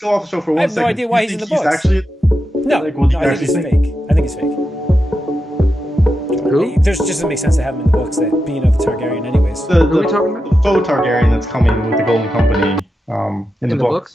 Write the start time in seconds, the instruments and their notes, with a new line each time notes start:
1.84 ambient pad D4, synth stab D4 F#4 A4 C#5, kick
1.89 ambient pad A4
2.08 ambient pad B5
2.23 ambient pad F#5, kick
2.31 synth stab D4 F#4 A4 C#5, cross-stick
2.54 synth stab D4 F#4 A4 C#5
2.70 synth stab D4 F#4 A4 C#5
3.01 kick
3.25 synth stab D4 F#4 A4 C#5, cross-stick
3.48 synth stab D4 F#4 A4 C#5
3.72 synth stab D4 F#4 A4 C#5, kick
4.10 kick
4.18 synth stab D4 F#4 A4 C#5, cross-stick
4.42 synth stab D4 F#4 A4 C#5
4.57 synth stab D4 F#4 A4 C#5
4.89 synth stab D4 F#4 A4 C#5, kick
5.12 cross-stick
5.28 synth stab D4 F#4 A4 C#5
5.59 synth stab D4 F#4 G4 B4, kick
5.98 ambient pad E5, kick
6.06 synth stab D4 F#4 G4 B4, cross-stick
6.29 synth stab D4 F#4 G4 B4
6.45 synth stab D4 F#4 G4 B4
6.76 kick
7.00 synth stab D4 F#4 G4 B4, cross-stick
7.23 ambient pad C#4, synth stab D#4 E4 G#4 B4
7.33 ambient pad G#4
7.47 synth stab D#4 E4 G#4 B4, kick
7.86 kick
7.93 synth stab D#4 E4 G#4 B4, cross-stick
8.17 synth stab D#4 E4 G#4 B4
8.32 synth stab D#4 E4 G#4 B4
8.64 kick
8.79 synth stab D#4 E4 G#4 B4
8.87 cross-stick
9.02 synth stab D#4 E4 G#4 B4
9.11 synth stab D#4 E4 G#4 D#5
9.34 synth stab D4 F#4 A4 C#5, ambient pad D4, kick, closed hi-hat, tambourine
9.49 ambient pad A4, tambourine
9.56 ambient pad F#5, closed hi-hat
9.73 kick, tambourine
9.81 synth stab D4 F#4 A4 C#5, cross-stick, tambourine
9.96 closed hi-hat, tambourine
10.04 synth stab D4 F#4 A4 C#5
10.20 synth stab D4 F#4 A4 C#5, closed hi-hat, tambourine
10.27 closed hi-hat, tambourine
10.44 tambourine
10.51 kick
10.67 cross-stick, closed hi-hat, tambourine
10.75 synth stab D4 F#4 A4 C#5, cross-stick, tambourine
10.90 closed hi-hat, tambourine
10.98 synth stab D4 F#4 A4 C#5, digital synth lead F#5
11.14 digital synth lead F#5, cross-stick, tambourine
11.22 synth stab D4 F#4 A4 C#5, kick, closed hi-hat, tambourine
11.37 tambourine
11.45 closed hi-hat
11.60 kick, tambourine
11.68 synth stab D4 F#4 A4 C#5, cross-stick, tambourine
11.83 closed hi-hat, tambourine
11.92 synth stab D4 F#4 A4 C#5, digital synth lead E5
12.07 synth stab D4 F#4 A4 C#5, digital synth lead E5, closed hi-hat, tambourine
12.16 closed hi-hat, tambourine
12.30 tambourine
12.39 synth stab D4 F#4 A4 C#5, digital synth lead D5, kick
12.54 cross-stick, closed hi-hat, tambourine
12.62 cross-stick, tambourine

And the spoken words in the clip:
go off the show for one have no idea why he's in the books. Actually, No, Like, what do no you I think he's think? fake. I think he's fake. So, Who? There's just doesn't make sense to have him in the books that being another Targaryen, anyways. the, Who are we the, talking about? the faux Targaryen that's coming with the Golden Company um, in, in the, the books.